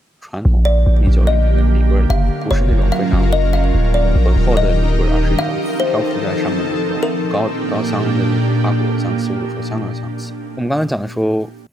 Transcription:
0.45 A#1 D3 A#3 G4
0.65 D5
0.86 A#1
1.07 A#1
1.27 D#5
2.09 F#1 F#3 C#4 F4 A#4 F5
2.51 F#1 C#5
2.71 F#1
2.92 F5
3.12 F#1
3.33 D#5
3.53 F5
3.74 D#1 D#3 D#4 G4 A#4
3.94 D5
4.15 A#1
4.36 D#1
4.57 D#5
5.38 F3 C4 A4 F5
5.80 C5
7.02 A#2 A#3 D4 G4 A#4

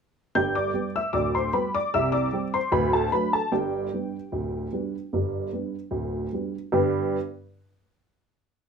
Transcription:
0.35 G1 G2 G5 G6
0.55 D5 D6
0.74 G3 B3 G4
0.96 E5 E6
1.13 D1 D2 D5 D6
1.35 C5 C6
1.53 G3 B3 G4 B4 B5
1.75 D5 D6
1.94 C2 C3 E5 E6
2.12 D5 D6
2.33 G3 C4 G4
2.54 C5 C6
2.72 D1 D2 B4 B5
2.93 A4 A5
3.12 F#3 A3 D4 B4 B5
3.33 A4 A5
3.52 G1 G2 G4 G5
3.94 G3 B3 D4
4.32 D1 D2
4.73 G3 B3 D4
5.13 G1 G2
5.53 G3 B3 D4
5.91 D1 D2
6.33 G3 B3 D4
6.72 G2 D3 B3 D4 G4 B4

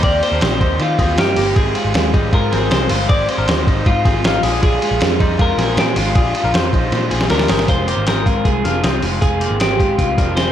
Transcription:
0.03 D#2 D#3 A#3 C4 G4 D5, kick, ride
0.23 A#3 C4 G4 C5, ride
0.32 D#2 D4 A#4
0.41 A#1 D#3 A#3 C4 D#4 G4 C5, snare, ride
0.61 D#2 A#3 C4 D#4 G4 C5, kick, ride
0.80 D#3 A#3 C4 F4 G4, ride
0.99 D#2 A#3 C4 G4 G#4, kick, snare, ride
1.18 G2 D#3 A#3 C4 D#4 G4 A#4, snare, ride
1.36 G1 A#3 C4 G4, open hi-hat, ride
1.55 G#1 G#2 D#3 F3 G#3 C4 F4 G#4, kick, ride
1.74 F3 G#3 C4 F4, ride
1.85 G#1
1.94 D#2 G#2 D#3 F3 G#3 C4 F4, snare, ride
2.13 G#1 F3 G3 G#3 C4 D#4 F4, kick, ride
2.32 G#2 F3 G#3 C4 F4 A#4, kick, ride
2.52 G#1 F3 G#3 C4 F4 G#4, snare, ride
2.71 C2 G#2 D#3 F3 G#3 C4 F4 C5, snare, ride
2.89 G1 G#3 C4 F4, open hi-hat, ride
2.94 F3
3.09 G#1 G#2 D#3 F3 G#3 C4 F4 G#4 D5, kick, ride
3.28 F3 G#3 C4 F4 C5, ride
3.38 G#1 D4 A#4
3.47 D#2 G#2 D#3 F3 G#3 C4 D#4 F4 C5, snare, ride
3.67 G#1 F3 G#3 C4 D#4 F4 C5, kick, ride
3.86 G#2 F3 G#3 C4 F4, kick, ride
4.05 G#1 F3 G#3 C4 F4 G#4, kick, snare, ride
4.24 G#2 D#3 F3 G#3 C4 D#4 F4 A#4, snare, ride
4.43 A#1 F3 G#3 D4 F4 G#4, open hi-hat, ride
4.62 A#2 D3 F3 G#3 D4 F4 G#4, kick, ride
4.82 F3 G#3 D4 F4, ride
4.91 A#1
5.00 F2 A#2 D3 F3 G#3 D4 F4, snare, ride
5.20 F2 F3 G3 G#3 D4 D#4 F4, kick, ride
5.39 F3 G#3 D4 F4 A#4, kick, ride
5.58 A#1 F3 G#3 C4 D4 F4 G#4, snare, ride
5.77 A#2 D3 F3 G#3 D4 F4 G4, snare, ride
5.96 G#1 F3 G#3 D4 F4, open hi-hat, ride
6.15 A#1 A#2 D3 F3 G#3 D4 F4 G#4, kick, ride
6.34 F3 G#3 D4 F4, ride
6.44 A#1 D4 A#4
6.54 F2 A#2 D3 F3 G#3 D4 F4 C5, snare, ride
6.73 A#1 F3 G#3 D4 D#4 F4 C5, kick, ride
6.92 A#2 F3 G#3 D4 F4, snare, ride
7.11 A#1 F3 G#3 C4 D4 F4 G#4, ride
7.21 snare
7.30 D2 A#2 D3 F3 G#3 D4 F4 A#4, snare, ride
7.39 snare
7.48 G1 F3 G#3 C4 D4 F4 G#4, snare, open hi-hat, ride
7.59 snare
7.68 F1 F2 C3 D#3 G#3 C4 F4 C5, kick, closed hi-hat
7.87 D#3 G#3 A#3 C4 F4 G4, closed hi-hat
7.97 G#1
8.06 D#3 G#3 C4 F4 G#4 A#4, snare, closed hi-hat
8.26 D#3 G#3 C4 F4, kick, closed hi-hat
8.45 C2 F2 C3 D#3 G#3 C4 F4 G#4, kick, closed hi-hat
8.64 F1 D#3 G#3 C4 D4 F4 A#4, snare, closed hi-hat
8.83 C2 D#3 G#3 C4 F4 G#4, snare, closed hi-hat
9.02 F1 D#3 G#3 C4 F4, open hi-hat
9.21 F1 F2 C3 D#3 G#3 C4 F4 G#4, kick, closed hi-hat
9.40 D#3 G#3 A#3 C4 F4 G4, closed hi-hat
9.51 G#1
9.60 D#3 G#3 C4 F4 G4 G#4, snare, closed hi-hat
9.79 D#3 G#3 C4 F4, kick, closed hi-hat
9.97 C2 F2 C3 D#3 G#3 C4 F4, kick, closed hi-hat
10.17 F1 D#3 G#3 C4 D4 F4 A#4, kick, snare, closed hi-hat
10.36 D#3 G#3 C4 F4 G#4 C5, snare, closed hi-hat

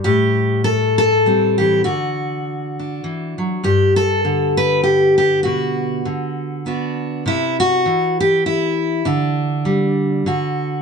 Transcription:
Already playing: G3
0.04 A2 G4
0.64 A4
0.98 A4
1.26 G3 C4
1.58 E3 G4
1.84 D3 F#4
2.79 D4
3.04 E3
3.38 F#3
3.64 G2 G4
3.96 A4
4.25 D3
4.57 B4
4.83 G4
5.18 G4
5.43 B2 F#4
6.05 D3
6.66 B3 D4 F#4
7.26 C3 E4
7.60 F#4
7.86 E3
8.20 G4
8.46 E4
9.05 D3 D4
9.65 G3
10.26 D3 F#4

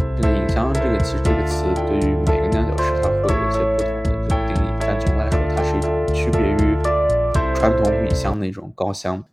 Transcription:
Already playing: C2 C3 E4 A4 C5 E5
0.23 E4 A4 C5 E5, kick, closed hi-hat
0.49 C2, kick, closed hi-hat
0.74 E4 A4 A#4 E5, closed hi-hat
0.81 C5
1.00 C2, kick, closed hi-hat
1.25 D2 D3 F4 A4 D5 E5, kick, closed hi-hat
1.50 F4 A4 D5 E5, closed hi-hat
1.76 E4 A4 D5 G5, closed hi-hat
1.82 F4
2.02 D2, closed hi-hat
2.27 F4 A4 D5 E5, kick, closed hi-hat
2.52 D2, kick, closed hi-hat
2.77 F4 A4 C5 D5 E5, closed hi-hat
3.03 G1, closed hi-hat
3.23 D5
3.28 A1 A2 E4 A4 C#5 E5, kick, closed hi-hat
3.54 E4 A4 C#5 E5, closed hi-hat
3.79 E4 A4 C#5 E5, closed hi-hat
4.05 A1, kick, closed hi-hat
4.30 E4 A4 C#5 G5, kick, closed hi-hat
4.56 A1, kick, closed hi-hat
4.80 E4 A4 C#5 E5, closed hi-hat
5.06 C#2, kick, closed hi-hat
5.32 D2 D3 F4 A4 D5 E5, kick, closed hi-hat
5.57 F4 A4 D5 G5, closed hi-hat
5.82 F4 A4 D5 E5, closed hi-hat
6.08 D2, closed hi-hat
6.33 F4 A4 D5 E5, kick, closed hi-hat
6.59 D2, kick, closed hi-hat
6.84 F4 A4 D5 E5, closed hi-hat
7.09 A#1, closed hi-hat
7.34 C2 C3 E4 A4 C5 E5, kick, closed hi-hat
7.60 E4 A4 C5 E5, closed hi-hat
7.85 E4 A4 C5 D5, closed hi-hat
7.92 E5
8.10 C2, kick, closed hi-hat

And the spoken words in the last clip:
这个饮香这个其实这个词对于每个酿酒师他会有一些不同的这种定义，但总的来说，它是一种区别于传统米香的一种高香。